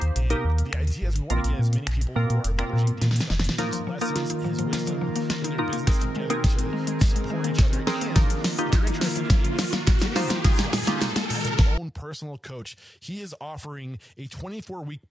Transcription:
Already playing: A#3 D#4 G4 C5
0.01 D#2, closed hi-hat
0.16 A#1, closed hi-hat
0.30 A#3 D#4 G4 A#4, closed hi-hat
0.44 D#2
0.58 closed hi-hat
0.73 D#2, finger snap, closed hi-hat
0.87 closed hi-hat
1.01 G#1
1.16 closed hi-hat
1.30 A#1 A#3 C4 F4 A#4, closed hi-hat
1.44 A#1, closed hi-hat
1.58 A#2
1.73 closed hi-hat
1.87 A#1, finger snap, closed hi-hat
2.01 closed hi-hat
2.16 A#2 A#3 C4 F4 A#4
2.30 A#2, closed hi-hat
2.44 F1, closed hi-hat
2.58 A#3 C4 F4 A#4, finger snap, closed hi-hat
2.73 A#2
2.87 closed hi-hat
3.01 A#2, snare, closed hi-hat
3.11 snare
3.16 closed hi-hat
3.20 snare
3.30 F1, snare
3.39 snare
3.44 closed hi-hat
3.49 snare
3.58 D#3 F3 A#3 D#4 F4 A#4, snare, closed hi-hat, riser
3.73 F3, closed hi-hat
3.87 F3
4.01 A#3 D#4 F4 A#4, closed hi-hat
4.16 F4, snare, closed hi-hat
4.30 D#4, closed hi-hat
4.44 F3
4.59 F3, closed hi-hat
4.73 F3, snare, closed hi-hat
4.87 F3, closed hi-hat
5.01 F3
5.16 A#3, closed hi-hat
5.30 F4, snare, closed hi-hat
5.44 D#4, closed hi-hat
5.58 A#3 D#4 F4 A#4
5.73 A#3, closed hi-hat
5.87 D#3 G#3 C4 D#4 G#4 A#4, kick, snare, closed hi-hat
6.01 G#3, closed hi-hat
6.16 G#3
6.30 A#3 C4 D#4 G#4 A#4, closed hi-hat
6.44 G#4, kick, snare, closed hi-hat
6.59 C4, closed hi-hat
6.73 G#3
6.87 G#3, closed hi-hat
7.01 G#3, kick, snare, closed hi-hat
7.16 G#3, closed hi-hat
7.30 G#3
7.44 A#3, closed hi-hat
7.58 G#4, kick, snare, closed hi-hat
7.73 C4, closed hi-hat
7.87 C4 D#4 G#4 A#4, snare
8.01 A#3, closed hi-hat
8.15 F3 A#3 D#4 F4 A#4, kick, snare, closed hi-hat, shaker
8.30 F3, closed hi-hat, shaker
8.44 F3, snare, open hi-hat, shaker
8.58 A#3 D#4 F4 G4, closed hi-hat, shaker
8.73 F4, kick, snare, clap, closed hi-hat, shaker
8.87 D#4, closed hi-hat, shaker
9.01 F3, snare, open hi-hat, shaker
9.16 F3, closed hi-hat, shaker
9.30 F3, kick, snare, closed hi-hat, shaker
9.44 F3, closed hi-hat, shaker
9.59 F3, snare, open hi-hat, shaker
9.73 A#3, snare, closed hi-hat, shaker
9.87 F4, kick, snare, clap, closed hi-hat, shaker
10.01 D#4, snare, closed hi-hat, shaker
10.16 A#3 D#4 F4 C5, snare, open hi-hat, shaker
10.30 A#3, snare, closed hi-hat, shaker
10.44 A#2 G#3 A#3 D#4 F4 G#4, kick, snare, closed hi-hat, shaker
10.59 A#2, snare, closed hi-hat, shaker
10.73 A#2, snare, open hi-hat, shaker
10.87 G#3 A#3 D#4 F4 G4, snare, closed hi-hat, shaker
11.02 D#4, snare, clap, closed hi-hat, shaker
11.16 A#3, snare, closed hi-hat, shaker
11.30 A#2, open hi-hat, shaker
11.44 A#2, closed hi-hat, shaker
11.59 kick, snare

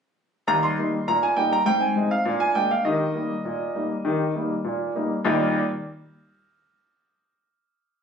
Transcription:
0.48 D#2 G3 A#5
0.63 C6
0.78 G3 A#3 D#4
1.08 A#2 A#5
1.23 G#5
1.36 G3 A#3 D#4 G5
1.53 A#5
1.66 G#2 C4 G5
1.81 G#5
1.96 G#3 C4 D#4
2.11 F5
2.25 A#2 D4
2.40 G#5
2.55 G#3 A#3 D4 G5
2.71 F5
2.85 D#3 G4 D#5
3.14 G3 A#3 D#4
3.45 A#2
3.75 G3 A#3 D#4
4.05 D#3 G4
4.35 G3 A#3 D#4
4.64 A#2
4.95 G3 A#3 D#4
5.25 D#2 A#2 G3 A#3 D#4 G4

